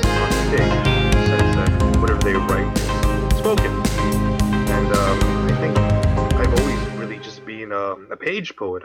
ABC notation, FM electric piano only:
X:1
M:4/4
L:1/16
Q:1/4=110
K:Ab
V:1 name="FM electric piano"
[A,CEFc]2 [A,CEFc]3 [A,CEFA]3 [A,CEFc]2 [A,CEFc]3 [A,CEFc]3 | [A,EGc]2 [A,EGc]4 [A,EGc]4 [A,EGc]3 [A,EGc]3 | [A,EGc]2 [A,EG_c=c]4 [A,EGe]4 [A,EGc]3 [A,EGc]3 | [A,EGc]2 z12 z2 |]
V:2 name="FM electric piano" clef=bass
A,,6 z8 z2 | A,,6 z8 z2 | A,,6 z8 z2 | A,,,2 z12 z2 |]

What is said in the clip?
on stage in the sense that whatever they write is spoken. And um, I think I've always really just been um, a page poet.